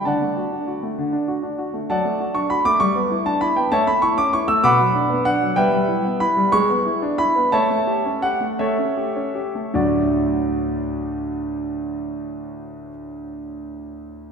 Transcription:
\new Staff \with { instrumentName = "Grand piano" } { \time 6/8 \key d \major \tempo 4. = 62 << { <d'' fis'' a''>2 r4 | <d'' fis'' a''>8. cis'''16 b''16 d'''16 cis'''8. a''16 b''16 g''16 | <cis'' e'' a''>16 b''16 cis'''16 d'''16 cis'''16 e'''16 <fis'' b'' d'''>4 fis''8 | <b' e'' g''>4 b''8 cis'''4 b''8 |
<cis'' e'' a''>4 fis''8 <a' cis'' e''>4. | <d, a, fis a d' fis' d''>2.~ | <d, a, fis a d' fis' d''>2. | } \\ { d16 a16 fis'16 d'16 fis'16 a16 d16 d'16 fis'16 d'16 fis'16 a16 | fis16 a16 fis'16 d'16 fis'16 a16 g16 b16 e'16 d'16 e'16 b16 | a16 a16 e'16 cis'16 e'16 a16 b,16 fis16 d'16 b16 d'16 fis16 | g16 g16 e'16 b16 e'16 g16 gis16 b16 e'16 d'16 e'16 b16 |
a16 a16 g'16 cis'16 g'16 a16 a16 cis'16 g'16 cis'16 g'16 a16 | r2. | r2. | } >> }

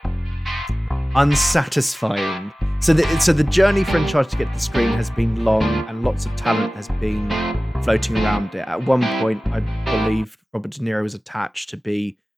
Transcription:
<<
  \new Staff \with { instrumentName = "Clean electric guitar" } { \time 4/4 \key f \major \tempo 4 = 70 r8 <f a c' f'>8 r8 <f a c' f'>8 r8 <g c' e' g'>8 r8 <g c' e' g'>8 | r8 <g bes d' g'>8 r8 <g bes d' g'>8 r8 <f bes d' f'>8 r8 <f bes d' f'>8 | r8 <f a c' f'>8 r8 <f a c' f'>8 r8 <g c' e' g'>8 r8 <g c' e' g'>8 | }
  \new Staff \with { instrumentName = "Fingered electric bass" } { \clef bass \time 4/4 \key f \major f,,8. a,,16 c,8 f,,16 r4 r16 g,,8 fis,,8 | g,,8 bes,,16 r16 a,,8 bes,,8 bes,,8 d,16 r16 g,,8 r8 | f,,8. a,,16 c,8 g,,16 r4 r16 a,,4 | }
>>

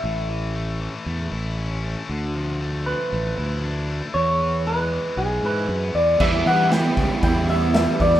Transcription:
<<
  \new Staff \with { instrumentName = "Clean electric guitar" } { \time 4/4 \key e \dorian \tempo 4 = 117 e''4. r2 r8 | r4. b'2~ b'8 | cis''4 b'4 gis'8 b'4 d''8 | e''8 fis''8 g''4 g''8 e''8 e''8 d''8 | }
  \new Staff \with { instrumentName = "Overdriven electric guitar" } { \time 4/4 \key e \dorian r1 | r1 | r1 | <e g b e'>1 | }
  \new Staff \with { instrumentName = "Distorted electric guitar" } { \clef bass \time 4/4 \key e \dorian a,8 e8 a8 e8 a8 e'8 cis'8 a8 | d8 f8 a8 f8 a8 e'8 d'8 a8 | e,8 e8 gis8 e8 gis8 e'8 b8 gis8 | e,8 e'8 b8 g8 e'8 b8 g8 e8 | }
  \new Staff \with { instrumentName = "Fingered electric bass" } { \clef bass \time 4/4 \key e \dorian a,,2 e,8 a,,4. | d,2 a,,8 d,4. | e,2 b,,8 gis,8 fis,8 e,8 | e,8 e4 cis,16 r16 e,4. e,8 | }
  \new DrumStaff \with { instrumentName = "Drums" } \drummode { \time 4/4 r4 r4 r4 r4 | r4 r4 r4 r4 | r4 r4 r4 r4 | <cymc bd>8 hho8 <hho sn>8 <hho bd>8 <hho bd>8 hho8 <hho sn>8 <hho bd>16 sn16 | }
>>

